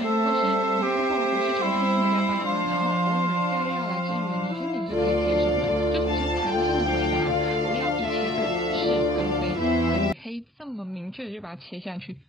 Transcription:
0.04 cello section A3, viola section C4, cor anglais A4, violin section C5 E5
0.44 cello section G3
0.82 cello section C4, cor anglais G4
1.23 cello section A3
1.62 cello section G3, cor anglais E4
2.44 cello section F3, viola section D4, cor anglais F4, violin section F5
3.28 viola section D4
3.68 viola section C4
4.10 viola section D4
4.50 viola section E4
4.90 cello section D2, viola section D3 F4, violin section F4 D5
5.29 viola section F3 D4, violin section A4 F5
5.68 cello section D2, viola section D3 F4, violin section F4 D5
6.07 viola section F3 D4, violin section A4 F5 A5
6.47 cello section D2, viola section D3 F4, violin section F4 D5 G5
6.86 viola section F3 D4, violin section A4 F5
7.25 cello section D2, viola section D3 F4, violin section F4 D5 F5
7.64 viola section F3 D4, violin section A4 F5
8.03 cello section D2, viola section D3 F4, violin section F4 D5 E5
8.42 viola section F3 D4, violin section A4 F5
8.81 cello section D2, viola section D3 F4, violin section F4 D5
9.19 viola section F3 D4, violin section A4 F5
9.57 cello section E2, viola section E3 E4, violin section E4 C5 E5
9.96 viola section G3 C4, violin section G4 E5

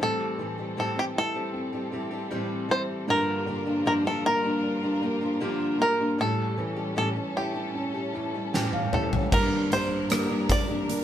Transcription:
Already playing: string section A4
0.00 steel-string acoustic guitar A2 E3 G3 C4 G4, felt piano A2, string section G3 C4, five-string banjo A4
0.38 felt piano E3, steel-string acoustic guitar E3 G3 C4 G4
0.58 steel-string acoustic guitar G3 C4 G4
0.77 steel-string acoustic guitar A2 E3 G3 C4 G4, felt piano C4, five-string banjo A4
0.96 steel-string acoustic guitar G3 C4 G4, five-string banjo G4
1.16 felt piano E4, five-string banjo A4
1.34 steel-string acoustic guitar G3 C4 G4
1.54 felt piano C4
1.73 steel-string acoustic guitar G3 C4 G4
1.92 steel-string acoustic guitar E3 G3 C4 G4, felt piano E4
2.11 steel-string acoustic guitar G3 C4 G4
2.30 steel-string acoustic guitar A2 E3 G3 C4 G4, felt piano C4
2.69 steel-string acoustic guitar E3 G3 C4 G4, felt piano E4, five-string banjo C5
3.07 felt piano G2, steel-string acoustic guitar G2 D3 F3 A#3 D4 G4, string section F4 A#4, five-string banjo A#4
3.46 felt piano D3, steel-string acoustic guitar F3 A#3 D4 G4
3.65 steel-string acoustic guitar F3 A#3 D4 G4
3.85 steel-string acoustic guitar G2 D3 F3 A#3 D4 G4, felt piano F3, five-string banjo A#4
4.04 steel-string acoustic guitar F3 A#3 D4 G4, five-string banjo A4
4.25 felt piano A#3, five-string banjo A#4
4.43 steel-string acoustic guitar F3 A#3 D4 G4
4.64 felt piano D4
4.83 steel-string acoustic guitar F3 A#3 D4 G4
5.02 steel-string acoustic guitar F3 A#3 D4 G4, felt piano A#3
5.21 steel-string acoustic guitar F3 A#3 D4 G4
5.40 steel-string acoustic guitar G2 D3 F3 A#3 D4 G4, felt piano F3
5.79 steel-string acoustic guitar F3 A#3 D4 G4, felt piano A#3, five-string banjo A#4
5.99 steel-string acoustic guitar F3 A#3 D4 G4
6.18 steel-string acoustic guitar A2 E3 G3 C#4 G4, felt piano A2, string section C#4 A4, five-string banjo A4
6.57 steel-string acoustic guitar E3 G3 C#4 G4, felt piano E3
6.76 steel-string acoustic guitar G3 C#4 G4
6.96 steel-string acoustic guitar A2 E3 G3 C#4 G4, felt piano C#4, five-string banjo A4
7.15 steel-string acoustic guitar G3 C#4 G4
7.36 felt piano E4, five-string banjo G4
7.54 steel-string acoustic guitar G3 C#4 G4
7.75 felt piano C#4
7.94 steel-string acoustic guitar G3 C#4 G4
8.14 steel-string acoustic guitar E3 G3 C#4 G4, felt piano E4
8.34 steel-string acoustic guitar G3 C#4 G4
8.54 steel-string acoustic guitar A2 E3 G3 C#4 G4, felt piano C#4 G5, snare
8.73 felt piano F5, high tom
8.92 steel-string acoustic guitar E3 G3 C#4 G4, felt piano E4 C#5, five-string banjo A4, mid tom
9.12 steel-string acoustic guitar G3 C#4 G4, floor tom
9.31 steel-string acoustic guitar G2 D3 G3 A#3 D4 G4, felt piano G2, string section G3 D4 A#4, five-string banjo A#4, kick, crash
9.70 steel-string acoustic guitar G3 A#3 D4 G4, felt piano G3, five-string banjo C5, closed hi-hat
10.10 steel-string acoustic guitar G2 D3 G3 A#3 D4 G4, felt piano A#3, cross-stick, closed hi-hat
10.29 steel-string acoustic guitar G3 A#3 D4 G4
10.48 steel-string acoustic guitar G3 A#3 D4 G4, felt piano G3, five-string banjo D5, kick, closed hi-hat
10.68 steel-string acoustic guitar G3 A#3 D4 G4
10.88 felt piano A#3, closed hi-hat

